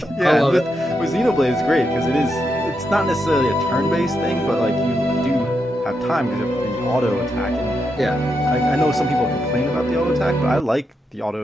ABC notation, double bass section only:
X:1
M:3/4
L:1/8
Q:1/4=68
K:Em
V:1 name="Double bass section" clef=bass
E,,,2 E,,,2 E,,,2 | G,,,2 G,,,2 G,,,2 | B,,,2 B,,,2 B,,,2 | D,,2 D,,2 D,,2 |]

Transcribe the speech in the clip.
yeah, love with, it. with Xenoblade is great because it is. It's not necessarily a turn-based thing, but like you do have time because of the auto attack. And Yeah, I, I know some people complain about the auto attack, but I like the auto